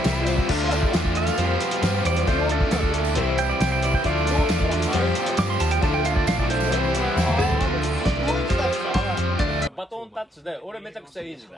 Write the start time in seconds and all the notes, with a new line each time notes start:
Already playing: C3 E3 G3 C4 E4 G4 D5 C6
0.04 C2 G3 C4 E4 G4 C5 E5, snare, closed hi-hat, tambourine
0.17 tambourine
0.26 G3 C4 E4 C5, closed hi-hat, tambourine
0.38 kick
0.48 D2 D3 F3 A3 D4 E4 F4 A4 D5 E5 D6, kick, tambourine, crash
0.61 tambourine
0.71 A3 D4 E4 A4, closed hi-hat, tambourine
0.83 kick
0.93 E2 A3 D4 E4 F4 A4 D5 E5, snare, closed hi-hat, tambourine
1.05 kick, tambourine
1.15 A3 D4 E4 A4 F5, closed hi-hat, tambourine
1.27 snare, closed hi-hat, tambourine
1.37 F2 F3 G3 C4 F4 G4 C5 F5 C6, closed hi-hat
1.59 C4 G4 C5, closed hi-hat, tambourine
1.71 closed hi-hat
1.81 G2 G3 C4 G4 C5 F5, snare, closed hi-hat, tambourine
2.04 E2 C4 G4 C5 D5, closed hi-hat, tambourine
2.16 closed hi-hat
2.27 D2 D3 F3 A3 D4 E4 F4 A4 C5 D5 E5 D6, kick, closed hi-hat, tambourine
2.39 tambourine
2.48 A3 D4 E4 A4, closed hi-hat
2.60 kick
2.70 D2 A3 D4 E4 F4 A4 D5 F5, snare, closed hi-hat, tambourine
2.83 kick, tambourine
2.93 A3 D4 E4 A4, closed hi-hat, tambourine
3.05 tambourine
3.15 C2 C3 E3 G3 C4 E4 G4 C5 E5 C6, closed hi-hat
3.38 G3 C4 E4 C5 G5, closed hi-hat, tambourine
3.49 D5, tambourine
3.60 C2 G3 C4 E4 G4 C5 E5 G5, snare, closed hi-hat, tambourine
3.72 G5
3.82 G3 C4 E4 C5 D5, closed hi-hat, tambourine
3.94 G5, kick
4.04 D2 D3 F3 A3 D4 E4 F4 A4 D5 E5 D6, kick, closed hi-hat, tambourine
4.17 tambourine
4.27 A3 D4 E4 A4, closed hi-hat, tambourine
4.38 kick
4.48 E2 A3 D4 E4 F4 A4 D5 E5, snare, closed hi-hat, tambourine
4.60 kick, tambourine
4.70 A3 D4 E4 A4, closed hi-hat, tambourine
4.82 closed hi-hat, tambourine
4.93 F2 F3 G3 C4 F4 G4 C5 F5 C6, closed hi-hat
5.15 C4 G4 C5, closed hi-hat, tambourine
5.26 closed hi-hat
5.37 G2 G3 C4 G4 C5 F5 D6, snare, closed hi-hat, tambourine
5.50 C6
5.59 D#2 C4 G4 C5 A5, closed hi-hat, tambourine
5.71 G5, closed hi-hat
5.81 D2 D3 F3 A3 D4 E4 F4 A4 D5 E5 A5 D6, kick, closed hi-hat, tambourine
5.93 G5, tambourine
6.04 A3 D4 E4 A4 F5, closed hi-hat, tambourine
6.16 D5, kick
6.26 B1 A3 D4 E4 F4 A4 D5 E5 F5, snare, closed hi-hat, tambourine
6.38 D5, kick, tambourine
6.49 A3 D4 E4 A4 C5, closed hi-hat
6.60 snare, tambourine
6.70 C2 C3 E3 G3 C4 E4 G4 C5 E5 C6, closed hi-hat
6.84 tambourine
6.94 G3 C4 E4 C5, closed hi-hat, tambourine
7.15 E2 G3 C4 E4 G4 C5 E5, snare, tambourine
7.28 high tom
7.38 D2 G3 C4 E4 A4 C5, mid tom, tambourine
7.50 floor tom, tambourine
7.60 D2 D3 F3 A3 D4 E4 F4 A4 E5 D6, kick, closed hi-hat
7.82 A3 D4 E4 A4, closed hi-hat
8.05 C2 A3 D4 E4 A4 D5, kick, snare, closed hi-hat
8.27 A3 D4 E4 A4 B4, closed hi-hat
8.49 F2 F3 G3 C4 F4 G4 C5 F5 C6, kick, closed hi-hat
8.71 C4 G4 C5, closed hi-hat
8.94 G2 C5, kick, snare, closed hi-hat
9.17 F2 C4 G4 C5, closed hi-hat
9.38 D2 D3 F3 A3 D4 E4 F4 A4 D5 E5 D6, kick, closed hi-hat
9.61 A3 D4 E4 A4 E5, closed hi-hat